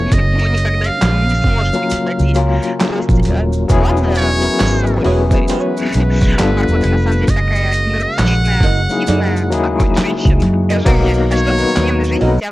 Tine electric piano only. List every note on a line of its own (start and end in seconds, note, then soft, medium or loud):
0.00 0.14 F3 medium
0.00 0.13 B3 medium
0.00 0.13 C#4 medium
0.00 0.13 E4 medium
0.00 0.14 A4 medium
1.73 2.23 F#3 medium
1.73 2.23 A#3 medium
1.73 2.24 C#4 medium
1.73 2.24 F4 medium
1.73 2.25 A#4 medium
2.35 3.41 F#3 medium
2.35 3.41 A#3 medium
2.35 3.41 C#4 medium
2.35 3.42 F4 medium
2.35 3.42 A#4 loud
3.68 4.22 F#3 loud
3.68 4.22 B3 loud
3.68 4.23 C#4 loud
3.68 4.23 E4 loud
3.68 4.23 G#4 loud
4.41 4.92 F#3 medium
4.41 4.92 B3 medium
4.41 4.92 C#4 medium
4.41 4.93 E4 medium
4.41 4.93 A#4 medium
5.02 6.37 F#3 medium
5.02 6.37 B3 medium
5.02 6.38 C#4 medium
5.02 6.39 E4 medium
5.02 5.13 G#4 medium
5.12 6.42 B4 medium
6.37 7.14 G3 medium
6.37 7.14 B3 medium
6.37 7.15 D4 medium
6.37 7.15 F4 medium
6.37 7.16 A4 medium
8.89 9.39 F#3 medium
8.89 9.40 A#3 medium
8.89 9.40 D#4 medium
8.89 9.41 E4 medium
8.89 9.41 G#4 medium
9.50 10.57 F#3 medium
9.50 10.57 A#3 medium
9.50 10.58 D#4 medium
9.50 10.58 E4 medium
9.50 10.58 G#4 medium
10.85 11.38 F#3 loud
10.85 11.39 A#3 loud
10.85 11.39 B3 loud
10.85 11.39 D#4 loud
10.85 11.40 A#4 loud
11.58 12.08 F#3 medium
11.58 12.09 B3 medium
11.58 12.09 D#4 medium
11.58 12.08 A#4 medium
11.58 12.10 B4 medium
12.19 12.40 F#3 medium
12.19 12.40 B3 medium
12.19 12.40 D#4 medium
12.19 12.29 A4 medium
12.29 12.40 B4 medium